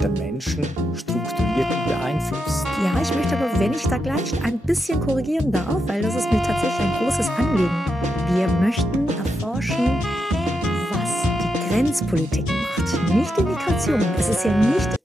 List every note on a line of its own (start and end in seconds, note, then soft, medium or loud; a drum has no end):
0.00 0.28 C#2 medium
0.00 0.35 D#3 medium
0.00 0.18 D#3 medium
0.00 0.35 G#3 medium
0.00 0.35 C#4 medium
0.00 0.35 G#4 loud
0.00 kick medium
0.00 closed hi-hat soft
0.16 closed hi-hat medium
0.31 muted fingered electric bass stroke soft
0.46 0.74 F2 medium
0.46 0.56 D#3 medium
0.46 kick medium
0.46 snare soft
0.46 closed hi-hat soft
0.62 0.71 C#3 medium
0.62 snare medium
0.62 closed hi-hat medium
0.76 0.92 F2 medium
0.76 0.98 D#3 medium
0.76 0.96 D#3 medium
0.76 0.98 G#3 medium
0.76 0.98 C#4 medium
0.76 0.98 F4 loud
0.76 closed hi-hat medium
1.08 1.22 A#2 medium
1.08 1.26 F3 medium
1.08 2.28 F4 loud
1.08 closed hi-hat medium
1.24 1.52 D#3 medium
1.24 1.52 G#3 medium
1.24 1.52 C#4 medium
1.24 1.52 F4 medium
1.24 closed hi-hat soft
1.39 1.67 A#1 medium
1.39 1.48 F3 medium
1.39 kick loud
1.39 closed hi-hat medium
1.55 1.63 D#3 medium
1.69 1.87 F3 medium
1.69 snare medium
1.69 closed hi-hat medium
1.85 1.99 A#1 medium
1.85 2.13 D#3 medium
1.85 2.13 G#3 medium
1.85 2.13 C#4 medium
1.85 2.13 F4 medium
1.85 snare medium
1.85 closed hi-hat medium
2.02 closed hi-hat medium
2.16 2.30 A#1 medium
2.31 2.40 C#3 medium
2.31 2.61 D#4 medium
2.31 snare soft
2.31 open hi-hat medium
2.46 2.76 C#2 medium
2.46 2.65 D#3 medium
2.46 2.75 D#3 medium
2.46 2.75 G#3 medium
2.46 2.75 C#4 medium
2.46 2.75 D#4 medium
2.46 kick medium
2.46 closed hi-hat medium
2.65 2.97 C#4 loud
2.65 snare soft
2.65 closed hi-hat medium
2.78 muted fingered electric bass stroke soft
2.92 3.21 F2 medium
2.92 3.02 D#3 medium
2.92 4.14 A#3 loud
2.92 kick medium
2.92 snare soft
2.92 closed hi-hat soft
3.08 3.30 D#3 medium
3.08 3.30 G#3 medium
3.08 3.30 C#4 medium
3.08 3.29 G#4 medium
3.08 muted clean electric guitar stroke medium
3.08 snare medium
3.08 closed hi-hat medium
3.23 3.38 F2 loud
3.23 3.42 F3 medium
3.23 snare soft
3.23 closed hi-hat medium
3.53 3.69 A#2 medium
3.53 3.68 D#3 medium
3.53 3.72 F3 medium
3.53 3.68 G#3 medium
3.53 3.68 C#4 medium
3.53 3.68 F4 medium
3.53 kick medium
3.53 closed hi-hat medium
3.72 snare soft
3.84 4.13 F#1 medium
3.84 3.99 D#3 loud
3.84 3.94 F3 medium
3.84 3.99 G#3 medium
3.84 3.99 C#4 medium
3.84 3.99 F4 loud
3.84 kick medium
3.84 closed hi-hat medium
4.00 4.09 D#3 medium
4.14 4.50 D#3 loud
4.14 4.34 F3 medium
4.14 4.50 G#3 medium
4.14 4.50 C#4 medium
4.14 4.51 F4 loud
4.14 snare medium
4.14 closed hi-hat medium
4.32 4.46 F#1 medium
4.32 kick medium
4.32 snare medium
4.32 closed hi-hat medium
4.47 closed hi-hat medium
4.64 4.77 F#1 loud
4.77 muted clean electric guitar stroke medium
4.77 open hi-hat medium
4.91 5.22 A#1 medium
4.91 5.27 D#3 medium
4.91 5.12 D#3 medium
4.91 5.27 G#3 medium
4.91 5.27 C#4 medium
4.91 5.27 F#4 loud
4.91 kick medium
4.91 closed hi-hat medium
5.09 closed hi-hat medium
5.26 muted fingered electric bass stroke soft
5.39 5.67 C#2 medium
5.39 5.49 D#3 medium
5.39 kick medium
5.39 closed hi-hat soft
5.55 5.64 C#3 medium
5.55 snare medium
5.55 closed hi-hat medium
5.68 5.85 C#2 medium
5.68 5.91 D#3 medium
5.68 5.87 D#3 medium
5.68 5.90 G#3 medium
5.68 5.91 C#4 medium
5.68 5.91 F4 medium
5.68 closed hi-hat medium
5.86 snare soft
6.00 6.16 F#2 medium
6.00 6.18 F3 medium
6.00 7.29 F4 loud
6.00 closed hi-hat medium
6.16 6.44 D#3 medium
6.16 6.44 G#3 medium
6.16 6.44 C#4 medium
6.16 6.45 F4 medium
6.16 closed hi-hat medium
6.31 6.60 F#1 medium
6.31 muted clean electric guitar stroke medium
6.31 kick medium
6.31 closed hi-hat medium
6.48 6.56 D#3 medium
6.62 6.80 F3 medium
6.62 snare medium
6.62 closed hi-hat medium
6.78 6.92 F#1 medium
6.78 7.07 D#3 medium
6.78 7.07 G#3 medium
6.78 7.07 C#4 medium
6.78 7.07 F4 medium
6.78 snare medium
6.78 closed hi-hat medium
6.94 closed hi-hat medium
7.09 7.23 F#1 medium
7.24 7.33 C#3 medium
7.24 7.58 D#4 loud
7.24 open hi-hat medium
7.40 7.68 A#1 medium
7.40 7.58 D#3 medium
7.40 7.68 D#3 medium
7.40 7.68 G#3 medium
7.40 7.68 C#4 medium
7.40 7.68 F#4 medium
7.40 kick medium
7.40 closed hi-hat soft
7.57 7.90 C#4 loud
7.57 snare soft
7.57 closed hi-hat medium
7.71 muted fingered electric bass stroke soft
7.86 8.14 C#2 medium
7.86 7.95 D#3 medium
7.86 9.07 A#3 medium
7.86 kick medium
7.86 closed hi-hat soft
8.01 8.10 C#3 medium
8.01 8.22 D#3 medium
8.01 8.22 G#3 medium
8.01 8.22 C#4 medium
8.01 8.22 F4 medium
8.01 snare medium
8.01 closed hi-hat medium
8.15 8.30 C#2 medium
8.15 8.34 D#3 medium
8.15 closed hi-hat medium
8.35 snare soft
8.46 8.62 F#2 medium
8.46 8.62 D#3 medium
8.46 8.64 F3 medium
8.46 8.62 G#3 medium
8.46 8.62 C#4 medium
8.46 8.62 F4 medium
8.46 kick medium
8.46 closed hi-hat medium
8.77 9.07 A#1 medium
8.77 8.92 D#3 medium
8.77 8.87 F3 medium
8.77 8.93 G#3 medium
8.77 8.93 C#4 medium
8.77 8.93 F4 loud
8.77 kick medium
8.77 closed hi-hat medium
8.77 shekere medium
8.93 9.02 D#3 medium
8.93 high conga loud
8.93 shekere soft
9.08 9.44 D#3 loud
9.08 9.26 F3 medium
9.08 9.44 G#3 medium
9.08 9.44 C#4 medium
9.08 9.44 D#4 loud
9.08 snare medium
9.08 closed hi-hat medium
9.08 shekere medium
9.25 9.39 A#1 medium
9.25 kick medium
9.25 snare medium
9.25 closed hi-hat medium
9.25 shekere soft
9.39 closed hi-hat medium
9.39 high conga soft
9.39 shekere medium
9.54 9.69 A#1 loud
9.54 high conga medium
9.54 shekere soft
9.69 9.80 C#3 medium
9.69 10.00 F4 loud
9.69 snare soft
9.69 open hi-hat medium
9.69 low conga medium
9.69 shekere medium
9.86 10.14 C#2 medium
9.86 10.21 D#3 medium
9.86 10.05 D#3 medium
9.86 10.21 G#3 medium
9.86 10.21 C#4 medium
9.86 10.21 F4 medium
9.86 kick medium
9.86 closed hi-hat medium
9.86 shekere soft
10.01 10.32 G#4 loud
10.01 closed hi-hat medium
10.01 high conga soft
10.01 shekere medium
10.17 muted fingered electric bass stroke soft
10.17 shekere soft
10.31 10.60 F2 medium
10.31 10.41 D#3 medium
10.31 10.63 F4 medium
10.31 kick medium
10.31 closed hi-hat soft
10.31 high conga medium
10.31 shekere medium
10.46 10.57 C#3 medium
10.46 snare medium
10.46 closed hi-hat medium
10.46 shekere soft
10.61 10.78 F2 medium
10.61 10.80 D#3 medium
10.61 10.85 D#3 medium
10.61 10.84 G#3 medium
10.61 10.84 C#4 medium
10.61 10.85 F4 medium
10.61 10.97 G#4 loud
10.61 closed hi-hat medium
10.61 high conga medium
10.61 shekere medium
10.79 shekere soft
10.92 11.08 A#2 medium
10.92 11.12 F3 medium
10.92 12.14 F4 loud
10.92 closed hi-hat medium
10.92 low conga medium
10.92 shekere medium
11.08 11.37 D#3 medium
11.08 11.37 G#3 medium
11.08 11.37 C#4 medium
11.08 11.37 F4 medium
11.08 closed hi-hat medium
11.08 shekere soft
11.23 11.52 A#1 medium
11.23 11.34 F3 medium
11.23 kick medium
11.23 snare soft
11.23 closed hi-hat medium
11.23 high conga soft
11.23 low conga medium
11.23 shekere medium
11.39 11.48 D#3 medium
11.39 high conga medium
11.39 shekere soft
11.54 11.72 F3 medium
11.54 snare medium
11.54 closed hi-hat medium
11.54 shekere medium
11.70 11.84 A#1 medium
11.70 11.98 D#3 medium
11.70 11.98 G#3 medium
11.70 11.98 C#4 medium
11.70 11.98 F4 medium
11.70 snare medium
11.70 closed hi-hat medium
11.70 shekere soft
11.85 closed hi-hat medium
11.85 high conga soft
11.85 shekere medium
12.01 12.15 A#1 medium
12.01 high conga medium
12.01 shekere soft
12.15 12.26 C#3 medium
12.15 open hi-hat medium
12.15 low conga medium
12.15 shekere medium
12.31 12.60 C#2 medium
12.31 12.60 D#3 medium
12.31 12.51 D#3 medium
12.31 12.60 G#3 medium
12.31 12.60 C#4 medium
12.31 12.60 F4 medium
12.31 kick medium
12.31 closed hi-hat soft
12.31 shekere soft
12.46 12.78 C#5 loud
12.46 closed hi-hat medium
12.46 high conga soft
12.46 shekere medium
12.62 muted fingered electric bass stroke soft
12.62 shekere soft
12.77 13.06 F2 medium
12.77 12.87 D#3 medium
12.77 12.98 A#4 medium
12.77 kick medium
12.77 closed hi-hat soft
12.77 high conga loud
12.77 low conga medium
12.77 shekere medium
12.92 13.01 C#3 medium
12.92 13.14 D#3 medium
12.92 13.14 G#3 medium
12.92 13.14 C#4 medium
12.92 13.14 F4 medium
12.92 snare medium
12.92 closed hi-hat medium
12.92 shekere soft
12.97 13.09 G#4 loud
13.07 13.23 F2 medium
13.07 13.26 D#3 medium
13.07 13.28 F4 medium
13.07 snare soft
13.07 closed hi-hat medium
13.07 high conga medium
13.07 shekere medium
13.22 snare soft
13.22 shekere soft
13.27 13.40 E4 medium
13.37 13.54 A#2 medium
13.37 13.53 D#3 medium
13.37 13.56 F3 medium
13.37 13.53 G#3 medium
13.37 13.53 C#4 medium
13.37 13.53 F4 medium
13.37 kick medium
13.37 closed hi-hat medium
13.37 low conga medium
13.37 shekere medium
13.46 13.59 D#4 medium
13.54 13.70 C#4 loud
13.54 shekere soft
13.68 13.98 F#1 medium
13.68 13.84 D#3 medium
13.68 13.78 F3 medium
13.68 13.84 G#3 medium
13.68 13.85 A#3 medium
13.68 13.85 C#4 medium
13.68 13.85 F4 medium
13.68 kick medium
13.68 closed hi-hat medium
13.68 shekere medium
13.84 13.93 D#3 medium
13.84 14.05 G#3 medium
13.84 high conga loud
13.84 shekere soft
13.99 14.35 D#3 medium
13.99 14.18 F3 medium
13.99 14.36 G#3 medium
13.99 14.36 C#4 medium
13.99 14.35 F4 medium
13.99 snare medium
13.99 closed hi-hat medium
13.99 shekere medium
14.04 14.22 F#3 medium
14.17 14.31 F#1 medium
14.17 14.39 F3 medium
14.17 kick medium
14.17 snare medium
14.17 closed hi-hat medium
14.17 shekere soft
14.31 closed hi-hat medium
14.31 high conga soft
14.31 shekere medium
14.37 14.96 F#3 loud
14.46 14.61 F#1 medium
14.46 high conga medium
14.46 shekere soft
14.61 14.71 C#3 medium
14.61 open hi-hat medium
14.61 low conga medium
14.61 shekere medium
14.77 14.96 A#1 medium
14.77 14.96 D#3 medium
14.77 14.96 G#3 medium
14.77 14.96 C#4 medium
14.77 14.96 F4 medium
14.77 kick medium
14.77 closed hi-hat soft
14.77 shekere soft
14.93 high conga soft